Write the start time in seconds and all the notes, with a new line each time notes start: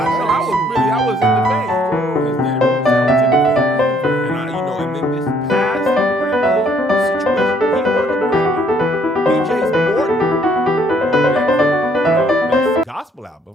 Already playing: E3
0.06 B5
0.29 C6
0.52 B5
0.75 C3 A5
0.98 G5
1.22 A2 F#5
1.45 B5
1.68 F#3 A5
1.92 E3
2.15 D3
2.39 C3
2.61 C3 C5
2.85 B2 D5
3.08 C3 E5
3.32 D3 F#5
3.45 E5
3.56 C3 D5
3.79 C5
4.04 D3 B4
4.30 E3
4.53 F#3
4.79 E3
5.03 D3
5.26 C3
5.50 G3 B4
5.62 G4
5.74 D4
5.86 B3 C5
5.96 G3 D5
6.09 G4
6.20 D4
6.32 B3 B4
6.43 F#3 E5
6.56 A4
6.66 D4 D5
6.78 C4
6.89 G3 D5
7.03 G4
7.14 D4
7.26 B3 C5
7.37 G3 B4
7.49 G4
7.61 D4 A4
7.73 B3 C5
7.85 G3 B4
7.96 G4 C5
8.08 D4 B4
8.21 B3 A4
8.32 E3 G4
8.45 F#4 G4
8.56 E4 G4
8.68 B3 A4
8.79 E3 B4
8.93 G4
9.04 E4
9.15 B3 G4
9.26 D#3 C5
9.38 F#4
9.49 B3 B4
9.62 A3 C5
9.73 E3 B4
9.86 G4
9.96 E4 G4
10.09 B3 A4
10.20 E3 G4
10.31 E4 G4
10.43 E4 F#4
10.56 B3
10.66 E3 G4
10.77 G4 A4
10.89 E4 B4
11.01 B3 C5
11.13 D3 B4
11.24 F#4 C5
11.36 B3 D5
11.48 D4 C5
11.59 D3 D5
11.72 F#4
11.83 B3
11.95 D4 B4
12.05 E3 E5
12.17 G4 C5
12.29 E4 D5
12.41 B3
12.52 C4 C5
12.66 A4
12.76 E4 E5